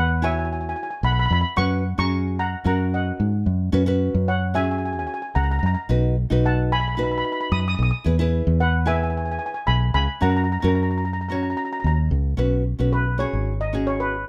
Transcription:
Already playing: E2
0.22 E4 F#4 C#5 E5 G#5
0.32 G#5
0.39 G#5
0.45 G#5
0.53 G#5
0.61 G#5
0.69 G#5
0.76 G#5
0.83 G#5
0.91 G#5
1.03 B1 F#5 B5
1.12 B5
1.19 B5
1.26 B5
1.30 F2 B5
1.41 B5
1.56 F#2 C#4 F#4 B4 F#5 C#6
1.98 F#2 C#4 F#4 G#4 A#5 C#6
2.39 F#5 A#5
2.64 F#2 C#4 F#4 A#4 F#5 A#5
2.94 D#5 F#5
3.20 G#2
3.46 F#2
3.72 F#2 C#4 F#4 B4
3.86 C#4 F#4 B4
4.14 F#2
4.28 C#5 F#5
4.54 C#4 F#4 G#4 E5 G#5
4.63 G#5
4.71 G#5
4.78 G#5
4.85 G#5
4.93 G#5
4.99 G#5
5.07 G#5
5.14 G#5
5.22 G#5
5.35 C#2 F#5 A#5
5.44 A#5
5.51 A#5
5.59 F#2 A#5
5.66 A#5
5.75 A#5
5.89 B1 D#4 F#4 B4
6.30 B1 D#4 F#4 B4
6.45 F#5 A5
6.72 G#5 B5
6.80 B5
6.88 B5
6.95 D#4 F#4 B4 B5
7.03 B5
7.11 B5
7.18 B5
7.25 B5
7.32 B5
7.41 B5
7.52 F#2 B5 D#6
7.60 D#6
7.68 D#6
7.75 B1 D#6
7.83 D#6
7.91 D#6
8.04 E2 E4 G#4 B4
8.19 E4 G#4 B4
8.47 E2
8.60 B4 F#5
8.86 E4 G#4 B4 E5 G#5
8.96 G#5
9.03 G#5
9.10 G#5
9.17 G#5
9.25 G#5
9.32 G#5
9.39 G#5
9.46 G#5
9.54 G#5
9.67 B1 G#5 B5
9.94 C#2 G#5 B5
10.21 F#2 C#4 F#4 A#4 F#5 A#5
10.30 A#5
10.37 A#5
10.44 A#5
10.52 A#5
10.60 F#2 C#4 F#4 A#4 A#5
10.68 A#5
10.75 A#5
10.83 A#5
10.91 A#5
10.98 A#5
11.05 A#5
11.13 A#5
11.21 A#5
11.29 C#4 F#4 C#5 A#5
11.35 A#5
11.43 A#5
11.50 A#5
11.57 A#5
11.65 A#5
11.73 A#5
11.80 A#5
11.84 D#2 A#5
12.11 C#2
12.37 B1 C#4 F#4 B4
12.79 B1 C#4 F#4 B4
12.93 B4
13.18 C#4 F#4 G#4 C#5
13.33 G#1
13.61 D#5
13.73 C#4 F#4 G#4
13.87 C#5
14.00 B4

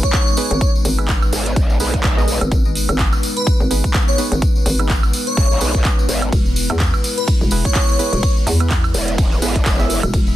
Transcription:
Already playing: G#3 B3 D#4 B4
0.03 C#5, kick, closed hi-hat, tambourine
0.13 kick, clap, closed hi-hat, tambourine
0.28 tambourine
0.37 B3 D#4 G#4 B4, open hi-hat, tambourine
0.50 G#1, closed hi-hat, tambourine
0.61 kick, closed hi-hat, tambourine
0.75 tambourine
0.85 G#1, open hi-hat, tambourine
0.98 B3 D#4 G#4 B4, closed hi-hat, tambourine, high woodblock
1.08 kick, clap, closed hi-hat, tambourine
1.22 tambourine, high woodblock
1.33 G#1, open hi-hat, tambourine
1.46 closed hi-hat, tambourine
1.56 kick, closed hi-hat, tambourine
1.70 tambourine
1.80 B1 B3 D#4 G#4 B4, open hi-hat, tambourine
1.94 kick, closed hi-hat
2.03 A#1, kick, clap, closed hi-hat, tambourine
2.17 B3 D#4 G#4 D#5, tambourine
2.28 open hi-hat, tambourine
2.41 G#1, closed hi-hat, tambourine, high woodblock
2.52 G#1, kick, closed hi-hat, tambourine
2.65 tambourine
2.75 open hi-hat, tambourine
2.89 G#1, closed hi-hat, tambourine, high woodblock
2.99 kick, clap, closed hi-hat, tambourine
3.12 tambourine, high woodblock
3.23 open hi-hat, tambourine
3.36 B4, closed hi-hat, tambourine
3.47 kick, closed hi-hat, tambourine
3.60 G#1, tambourine
3.70 B3 D#4 G#4 B4, open hi-hat, tambourine
3.84 kick, closed hi-hat, tambourine
3.94 kick, clap, closed hi-hat, tambourine
4.08 C#5, tambourine
4.18 B3 D#4 G#4 B4, open hi-hat, tambourine
4.32 G#1, closed hi-hat, tambourine
4.42 kick, closed hi-hat, tambourine
4.55 tambourine
4.66 G#1, open hi-hat, tambourine
4.79 B3 D#4 G#4 B4, closed hi-hat, tambourine, high woodblock
4.89 kick, clap, closed hi-hat, tambourine
5.03 tambourine, high woodblock
5.13 open hi-hat, tambourine
5.27 C#5, closed hi-hat, tambourine
5.37 G#1, kick, closed hi-hat, tambourine
5.51 B1, tambourine
5.61 B3 D#4 G#4 B4, open hi-hat, tambourine
5.75 kick, closed hi-hat, tambourine
5.85 kick, clap, closed hi-hat, tambourine
5.99 tambourine
6.09 G#1, open hi-hat, tambourine
6.22 closed hi-hat, high woodblock
6.32 E1 G#3 E4, kick, closed hi-hat, ride, tambourine
6.46 tambourine
6.56 open hi-hat, tambourine
6.70 E2, closed hi-hat, high woodblock
6.80 kick, clap, closed hi-hat, ride, tambourine
6.94 tambourine, high woodblock
7.04 open hi-hat, tambourine
7.17 B4, closed hi-hat, tambourine
7.28 kick, closed hi-hat, ride, tambourine
7.41 E1, tambourine
7.51 B3 E4 G#4 B4, open hi-hat, tambourine
7.65 C#5, kick, closed hi-hat, tambourine
7.75 kick, clap, closed hi-hat, ride, tambourine
7.89 tambourine
7.99 B3 E4 G#4 B4, open hi-hat, tambourine
8.13 E1, closed hi-hat, tambourine
8.23 kick, closed hi-hat, ride, tambourine
8.37 tambourine
8.47 E2, open hi-hat, tambourine
8.60 B3 E4 G#4 B4, closed hi-hat, tambourine, high woodblock
8.70 kick, clap, closed hi-hat, ride, tambourine
8.84 tambourine, high woodblock
8.94 E1, open hi-hat, tambourine
9.08 closed hi-hat, tambourine
9.18 kick, closed hi-hat, ride, tambourine
9.32 tambourine
9.42 G#1 B3 E4 G#4 B4, open hi-hat, tambourine
9.56 kick, closed hi-hat
9.66 F#1, kick, clap, closed hi-hat, ride, tambourine
9.79 B3 E4 G#4 E5, tambourine
9.90 open hi-hat, tambourine
10.03 E1, closed hi-hat, tambourine, high woodblock
10.14 E1, kick, closed hi-hat, ride, tambourine
10.27 tambourine

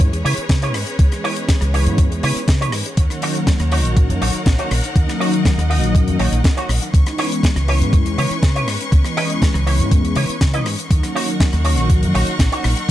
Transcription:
Already playing: G#2 C#4 G#4 B4 C#5
0.00 kick
0.12 E2 E3 G#3 B3 C#4 D#4, closed hi-hat
0.25 C#3 E4 B4 C#5, open hi-hat
0.37 muted fingered electric bass stroke, closed hi-hat
0.49 C#3, kick, snare, closed hi-hat
0.62 E3 G#3 B3 C#4 D#4 E4 B4 C#5, closed hi-hat
0.74 G#2, cross-stick, open hi-hat
0.87 muted clean electric guitar stroke, closed hi-hat
0.98 C#2 E3 G#3 B3 C#4 D#5, kick, closed hi-hat
1.12 cross-stick, closed hi-hat
1.24 E4 B4 C#5, open hi-hat
1.36 E3 G#3 B3 C#4 E4, closed hi-hat
1.48 muted clean electric guitar stroke, kick, snare, closed hi-hat
1.61 C#2, cross-stick, closed hi-hat
1.73 E3 G#3 B3 C#4 E4 B4 C#5, open hi-hat
1.86 G#2, closed hi-hat
1.98 kick, closed hi-hat
2.10 E2 E3 G#3 B3 C#4 D#4, closed hi-hat
2.23 C#3 E4 B4 C#5, open hi-hat
2.36 muted fingered electric bass stroke, closed hi-hat
2.48 C#3, kick, snare, closed hi-hat
2.60 E3 G#3 B3 C#4 D#4 E4 B4 C#5, closed hi-hat
2.72 G#2, cross-stick, open hi-hat
2.85 muted clean electric guitar stroke, closed hi-hat
2.97 D#2 D#3 F#3 A#3 C#4 D#4 A#4 C#5 F#5, kick, closed hi-hat
3.10 cross-stick, closed hi-hat
3.22 D#4 F#4 C#5, open hi-hat
3.35 D#3 F#3 A#3 C#4 F#4, closed hi-hat
3.47 muted clean electric guitar stroke, kick, snare, closed hi-hat
3.60 D#2, cross-stick, closed hi-hat
3.71 D#3 F#3 A#3 C#4 D#4 F#4 C#5, open hi-hat
3.85 A#1, closed hi-hat
3.97 kick, closed hi-hat
4.09 F#2 D#3 F#3 A#3 C#4 D#4, closed hi-hat
4.21 A#1 D#4 F#4 C#5, open hi-hat
4.34 muted fingered electric bass stroke, closed hi-hat
4.46 A#1, kick, snare, closed hi-hat
4.59 D#3 F#3 A#3 C#4 D#4 F#4 C#5, closed hi-hat
4.71 A#1, cross-stick, open hi-hat
4.84 muted clean electric guitar stroke, closed hi-hat
4.96 D#2 D#3 F#3 A#3 C#4 D#4 D#5, kick, closed hi-hat
5.08 cross-stick, snare, closed hi-hat
5.20 D#4 F#4 C#5, open hi-hat
5.33 D#3 F#3 A#3 C#4 F#4, closed hi-hat
5.45 muted clean electric guitar stroke, kick, snare, closed hi-hat
5.58 D#2, cross-stick, closed hi-hat
5.69 D#3 F#3 A#3 C#4 D#4 F#4 D#5, open hi-hat
5.83 A#1, closed hi-hat
5.95 kick, closed hi-hat
6.07 F#2 D#3 F#3 A#3 C#4 D#4, closed hi-hat
6.19 A#1 D#4 F#4 C#5, open hi-hat
6.32 A#1, closed hi-hat
6.44 kick, snare, closed hi-hat
6.57 D#3 F#3 A#3 C#4 D#4 F#4 C#5, closed hi-hat
6.69 A#1, cross-stick, open hi-hat
6.81 muted clean electric guitar stroke, closed hi-hat
6.93 C#2 E3 G#3 B3 C#4 D#4 B4 C#6, kick, closed hi-hat
7.06 cross-stick, closed hi-hat
7.18 E4 B4 C#5, open hi-hat
7.31 E3 G#3 B3 C#4 E4, closed hi-hat
7.43 muted clean electric guitar stroke, kick, snare, closed hi-hat
7.56 C#2, cross-stick, closed hi-hat
7.68 E3 G#3 B3 C#4 E4 B4 C#5, open hi-hat
7.81 G#2, closed hi-hat
7.93 kick, closed hi-hat
8.06 E2 E3 G#3 B3 C#4 D#4, closed hi-hat
8.18 C#3 E4 B4 C#5, open hi-hat
8.31 muted fingered electric bass stroke, closed hi-hat
8.43 C#3, kick, snare, closed hi-hat
8.55 E3 G#3 B3 C#4 D#4 E4 B4 C#5, closed hi-hat
8.67 G#2, cross-stick, open hi-hat
8.80 muted clean electric guitar stroke, closed hi-hat
8.92 C#2 E3 G#3 B3 C#4 D#5, kick, closed hi-hat
9.05 cross-stick, closed hi-hat
9.17 E4 B4 D#5, open hi-hat
9.30 E3 G#3 B3 C#4 E4, closed hi-hat
9.42 muted clean electric guitar stroke, kick, snare, closed hi-hat
9.54 C#2, cross-stick, closed hi-hat
9.66 E3 G#3 B3 C#4 E4 B4 C#5, open hi-hat
9.80 G#2, closed hi-hat
9.91 kick, closed hi-hat
10.04 E2 E3 G#3 B3 C#4 D#4, closed hi-hat
10.15 C#3 E4 B4 C#5, open hi-hat
10.29 muted fingered electric bass stroke, closed hi-hat
10.41 C#3, kick, snare, closed hi-hat
10.54 E3 G#3 B3 C#4 D#4 E4 B4 D#5, closed hi-hat
10.66 G#2, cross-stick, open hi-hat
10.78 muted clean electric guitar stroke, closed hi-hat
10.90 D#2 D#3 F#3 A#3 C#4 D#4 A#4 F#5 C#6, kick, closed hi-hat
11.03 cross-stick, closed hi-hat
11.15 D#4 F#4 C#5, open hi-hat
11.28 D#3 F#3 A#3 C#4 F#4, closed hi-hat
11.40 muted clean electric guitar stroke, kick, snare, closed hi-hat
11.53 D#2, cross-stick, closed hi-hat
11.64 D#3 F#3 A#3 C#4 D#4 F#4 C#5, open hi-hat
11.78 A#1, closed hi-hat
11.90 kick, closed hi-hat
12.02 F#2 D#3 F#3 A#3 C#4 D#4, closed hi-hat
12.14 A#1 D#4 F#4 C#5, open hi-hat
12.27 closed hi-hat
12.39 A#1, kick, snare, closed hi-hat
12.52 D#3 F#3 A#3 C#4 D#4 F#4 C#5, closed hi-hat
12.64 A#1, cross-stick, open hi-hat
12.76 muted clean electric guitar stroke, closed hi-hat

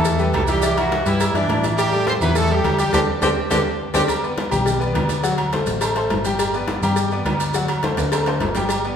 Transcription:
Already playing: E2 E3 A3 E4 A4 E5
0.05 cowbell, high conga, maracas
0.19 G3 A3 G4 A4 B4, high conga, maracas
0.33 C2 A3 A4, cowbell, high conga, low timbale, low agogo, maracas
0.47 E3 G3 E4 G4 E5, cowbell, low agogo, maracas
0.62 E3 E4 E5, cowbell, maracas
0.77 E3 F#3 E4 F#4 E5, cowbell, high conga, low agogo, maracas
0.92 cowbell, high conga, low timbale, low agogo, maracas
1.06 G2 E3 G3 E4 G4 B4, cowbell, high conga, maracas
1.20 cowbell, high conga, low agogo, maracas
1.34 G2 E3 D4 E4 D5 E5, cowbell, maracas
1.48 A2 E3 E4 E5, cowbell, high conga, low timbale, low agogo, maracas
1.64 E3 E4 E5, cowbell, low agogo, maracas
1.77 G3 G4, cowbell, high conga, low agogo, maracas
1.92 G3 G4 A4, high conga, maracas
2.07 C4 C5, cowbell, high conga, low timbale, low agogo, maracas
2.21 E2 E3 B3 E4 B4 E5, high conga, low conga, low agogo, maracas
2.35 A3 A4, cowbell, high conga, maracas
2.50 G3 G4 A4, high conga, maracas
2.64 D2, cowbell, high conga, low timbale, low agogo, maracas
2.78 G3 G4 G5, cowbell, low agogo, maracas
2.92 D2 C4 D4 G4 A4, cowbell, high conga, high timbale, maracas
3.21 D2 C4 D4 G4 A4, cowbell, high conga, high timbale, maracas
3.50 D2 C4 D4 G4 A4, cowbell, high conga, high timbale, maracas
3.94 D2 C4 D4 G4 A4, cowbell, high conga, high timbale, maracas
4.08 cowbell, high conga, low agogo, maracas
4.23 B3 B4 D5, high conga, maracas
4.38 cowbell, high conga, low timbale, low agogo, maracas
4.51 B1 G3 G4 G5, high conga, low conga, low agogo, maracas
4.66 cowbell, high conga, low conga, maracas
4.80 B3 B4 D5, high conga, maracas
4.94 D2 B3 B4 D5, cowbell, high conga, low timbale, low agogo, maracas
5.09 cowbell, high conga, low agogo, maracas
5.23 F#3 F#4 F#5, cowbell, high conga, maracas
5.38 cowbell, high conga, low agogo, maracas
5.53 A3 A4 C5, cowbell, high conga, low timbale, low agogo, maracas
5.66 A1, cowbell, high conga, maracas
5.81 A3 A4 C5, cowbell, high conga, low agogo, maracas
5.96 A3 A4 C5, cowbell, high conga, maracas
6.10 G1, cowbell, high conga, low timbale, low agogo, maracas
6.25 G3 G4 G5, cowbell, high conga, low agogo, maracas
6.39 cowbell, high conga, low agogo, maracas
6.54 B3 B4 D5, high conga, maracas
6.68 cowbell, high conga, low timbale, low agogo, maracas
6.82 G2 G3 G4 G5, high conga, low conga, low agogo, maracas
6.96 cowbell, high conga, maracas
7.11 B3 B4 D5, high conga, maracas
7.25 D2 B3 B4 D5, cowbell, high conga, low timbale, low agogo, maracas
7.40 cowbell, low agogo, maracas
7.54 F#3 F#4 F#5, cowbell, high conga, maracas
7.68 cowbell, high conga, low agogo, maracas
7.83 A3 A4 C5, cowbell, high conga, low timbale, low agogo, maracas
7.97 D2, cowbell, high conga, high timbale, maracas
8.12 A3 A4 C5, cowbell, high conga, high timbale, low agogo, maracas
8.26 A3 A4 C5, cowbell, high conga, high timbale, maracas
8.40 G1, cowbell, high conga, low timbale, low agogo, maracas
8.55 G3 G4 G5, cowbell, high conga, low timbale, low agogo, maracas
8.69 cowbell, high conga, low agogo, maracas
8.84 B3 B4 D5, high conga, maracas

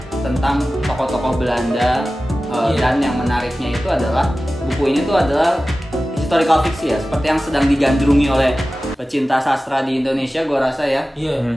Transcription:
Already playing: G4 A4 D5 E5
0.01 closed hi-hat
0.12 B1 A3 D4 E4 G4, open hi-hat, shaker
0.36 A3 C4 D#4 F#4 C5 D#5, kick, closed hi-hat, shaker
0.50 snare, closed hi-hat
0.60 D#4, open hi-hat, shaker
0.74 B1 F#4, closed hi-hat
0.84 F#1 F#4, kick, snare, clap, closed hi-hat, shaker
0.98 F#5, closed hi-hat
1.09 F#1 A3 C4 D#4 A4, open hi-hat, shaker
1.22 snare
1.33 D#5, kick, closed hi-hat, shaker
1.47 closed hi-hat
1.57 F#1 F#4, finger snap, open hi-hat, shaker
1.71 D#5
1.81 kick, snare, clap, closed hi-hat, shaker
1.95 A3 C4 A4, finger snap, closed hi-hat
2.06 F#5, snare, open hi-hat, shaker
2.19 B1
2.30 G3 A3 D4 F#4 D5 F#5, kick, closed hi-hat, shaker
2.43 snare, closed hi-hat
2.54 D4, open hi-hat, shaker
2.67 E2 E4
2.78 B1 E4, kick, snare, clap, closed hi-hat, shaker
2.92 D5, snare, closed hi-hat
3.02 E1 G3 A3 D4 F#4, open hi-hat, shaker
3.26 B4, kick, closed hi-hat, shaker
3.40 finger snap, snare, closed hi-hat
3.51 snare, open hi-hat, shaker
3.64 B1 D4
3.75 kick, snare, clap, closed hi-hat, shaker
3.89 closed hi-hat
3.99 D2 F#3 B3 C4 E4 F#4 B4 E5, open hi-hat, shaker
4.23 F#3 B3 C4 D4 E4, kick, closed hi-hat, shaker
4.37 snare, closed hi-hat
4.47 D4, open hi-hat, shaker
4.61 D2 E4
4.71 A1 E4, kick, snare, clap, closed hi-hat, shaker
4.85 D5, closed hi-hat
4.96 D1 F#3 B3 C4 E4 F#4, finger snap, open hi-hat, shaker
5.20 C5, kick, closed hi-hat, shaker
5.34 closed hi-hat
5.44 finger snap, open hi-hat, shaker
5.58 D2 D4
5.68 kick, snare, clap, closed hi-hat, shaker
5.82 A1, finger snap, closed hi-hat
5.93 C2 F#3 B3 C4 E4 F#4, snare, open hi-hat, shaker
6.17 A3 D4 E4 G4 A4 D5, kick, closed hi-hat, shaker
6.30 snare, closed hi-hat
6.41 D4, open hi-hat, shaker
6.55 C2 E4
6.65 G1 E4, kick, snare, clap, closed hi-hat, shaker
6.79 E5, snare, closed hi-hat
6.89 G1 A3 D4 E4 G4, finger snap, open hi-hat, shaker
7.14 D5, kick, closed hi-hat, shaker
7.27 finger snap, snare, closed hi-hat
7.38 snare, open hi-hat, shaker
7.51 G1 D4
7.62 kick, snare, clap, closed hi-hat, shaker
7.76 closed hi-hat
7.86 B1 A3 D4 E4 G4, snare, open hi-hat, shaker
8.00 snare, shaker
8.10 A3 C4 D#4 F#4 C5 D#5, kick, snare, closed hi-hat, noise sweep, shaker
8.24 snare, closed hi-hat, shaker
8.35 D#4, open hi-hat, shaker
8.48 B1 F#4, closed hi-hat
8.58 F#1 F#4, kick, snare, clap, closed hi-hat, shaker
8.72 F#5, closed hi-hat
8.83 F#1 A3 C4 D#4 A4, open hi-hat, shaker

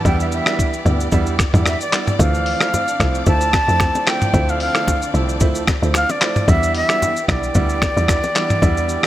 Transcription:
Already playing: E3 B3 G4 D5
0.05 E2 G3 B3 D4 E4 G5, kick, shaker
0.20 E5, shaker
0.32 E5, shaker
0.46 G3 B3 D4 E4, finger snap, cross-stick, shaker
0.59 kick, shaker
0.73 shaker
0.85 D2 G3 B3 D4 E4, mid tom, shaker
1.00 shaker
1.12 E2 G3 B3 D4 E4, kick, shaker
1.26 shaker
1.39 finger snap, kick, cross-stick, shaker
1.53 E2 G3 B3 D4 E4, mid tom, shaker
1.66 E5, finger snap, cross-stick, shaker
1.81 D5, shaker
1.92 G3 B3 D4 E4, finger snap, cross-stick, clap, shaker
2.07 mid tom, shaker
2.19 D2 D3 E3 F3 A3 C4 D4 F5, kick, low conga, shaker
2.34 shaker
2.46 open hi-hat
2.60 F3 A3 C4 E4, finger snap, cross-stick, shaker
2.74 high bongo, low conga, shaker
2.88 shaker
3.00 C2 F3 A3 C4 E4, finger snap, kick, cross-stick, shaker
3.15 shaker
3.26 D2 F3 A3 C4 E4 A5, kick, low conga, shaker
3.41 shaker
3.53 finger snap, kick, cross-stick, low bongo, shaker
3.68 F2 F3 A3 C4 E4, shaker
3.80 finger snap, kick, cross-stick, high bongo, shaker
3.95 low bongo, shaker
4.07 F3 A3 C4 E4 G5, finger snap, cross-stick, clap, shaker
4.21 mid tom, shaker
4.33 D2 F3 A3 C4 E4, kick, low conga, shaker
4.49 F5, shaker
4.60 F5, open hi-hat
4.75 F3 A3 C4 E4, finger snap, cross-stick, shaker
4.88 kick, high bongo, low conga, shaker
5.02 shaker
5.14 C2 F3 A3 C4 E4, shaker
5.29 shaker
5.40 D2 F3 A3 C4 E4, kick, low conga, shaker
5.55 shaker
5.67 finger snap, kick, cross-stick, low bongo, shaker
5.82 D2 F3 A3 C4 E4, shaker
5.94 F5, finger snap, cross-stick, high bongo, shaker
6.09 D5, low bongo, shaker
6.21 F3 A3 C4 E4, finger snap, cross-stick, clap, shaker
6.36 mid tom, shaker
6.48 E2 E3 G3 B3 D4 E4 G4 E5, kick, low conga, shaker
6.63 shaker
6.75 E5, open hi-hat
6.89 G3 B3 D4 E4, finger snap, cross-stick, shaker
7.02 high bongo, low conga, shaker
7.16 shaker
7.28 B1 G3 B3 D4 E4 D5, finger snap, kick, cross-stick, shaker
7.43 shaker
7.54 D2 G3 B3 D4 E4, kick, low conga, shaker
7.69 shaker
7.82 finger snap, kick, cross-stick, low bongo, shaker
7.96 E2 G3 B3 D4 E4, shaker
8.08 finger snap, kick, cross-stick, high bongo, shaker
8.23 low bongo, shaker
8.35 G3 B3 D4 E4, finger snap, cross-stick, clap, shaker
8.50 mid tom, shaker
8.62 E2 G3 B3 D4 E4, kick, low conga, shaker
8.77 shaker
8.89 shaker
9.03 cross-stick

